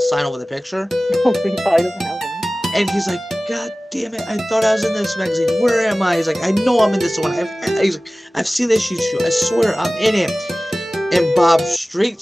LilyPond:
\new Staff \with { instrumentName = "Steel-string acoustic guitar" } { \time 3/4 \key g \mixolydian \tempo 4 = 138 r2 b'8 c''8 | d''8 e''8 f''8 g''8 a''8 bes''8 | b''8 g''8 f''8 d''4 r8 | r8 f''8 e''8 cis''8 d''8 c''8 |
b'8 d''8 e''8 cis''8 d''8 c''8 | b'8 g'8 a'8 f'8 e'8 g'8 | r2 c''8 b'8 | a'8 c''8 f''8 ees''8 e''8 d''8 |
c''8 a'8 g'8 b'8 a'8 f'8 | }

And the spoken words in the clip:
sign over the picture. No, he probably doesn't have one. And he's like, God damn it! I thought I was in this magazine. Where am I?" He's like, "I know I'm in this one. I've he's like, I've seen this issue. I swear I'm in it." And Bob, straight